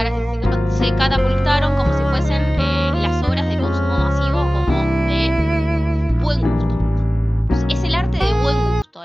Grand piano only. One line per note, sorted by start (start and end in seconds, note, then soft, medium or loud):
0.00 0.27 F#3 medium
0.00 0.24 A#3 medium
0.00 0.25 C#4 medium
0.00 0.25 F4 medium
0.43 0.75 F#3 medium
0.43 0.75 A#3 medium
0.43 0.76 C4 medium
0.43 0.76 F4 medium
0.79 1.73 F#3 medium
0.79 1.73 A#3 medium
0.79 1.74 C4 medium
0.79 1.74 F4 loud
1.85 3.07 F3 medium
1.85 3.07 G#3 medium
1.85 3.08 D#4 medium
1.85 3.07 C5 medium
3.61 4.55 F3 medium
3.61 4.55 G#3 medium
3.61 4.56 F4 medium
3.61 4.56 C5 medium
4.67 5.89 E3 medium
4.67 5.89 G3 medium
4.67 5.90 A#3 medium
4.67 5.90 D4 medium
6.43 7.37 E3 medium
6.43 7.37 G3 medium
6.43 7.38 A#3 medium
6.43 7.38 D4 medium
7.49 8.71 D#3 medium
7.49 8.71 F#3 medium
7.49 8.72 A#3 medium
7.49 8.72 C#4 medium